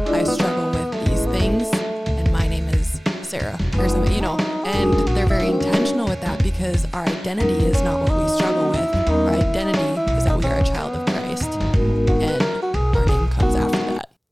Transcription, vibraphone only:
0.05 G#3 D4 E4 F4 D5
1.06 A3 C#4 E4 G#4 B4
3.73 G#3 B3 D#4 F4 B4
4.73 G#3 C#4 D4 F#4 A#4
5.39 G#3 C#4 D4 F#4 A#4
7.39 F#3 A#3 C#4 D#4 A#4
8.40 F#3 A#3 C#4 D#4 F#4
9.07 G3 B3 C#4 D#4 A#4
11.73 G#3 A#3 D#4 F#4 A#4
11.80 B3
13.39 G#3 B3 D#4 F#4 A#4

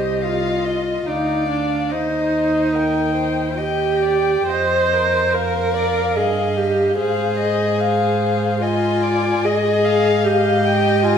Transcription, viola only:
Already playing: G4
0.23 F4
1.07 D#4
1.49 D4
1.91 D#4
3.58 G4
4.47 C5
5.33 A#4
6.16 G#4
6.57 G4
6.98 G#4
8.61 F4
9.44 G#4
10.24 G4
11.03 F4

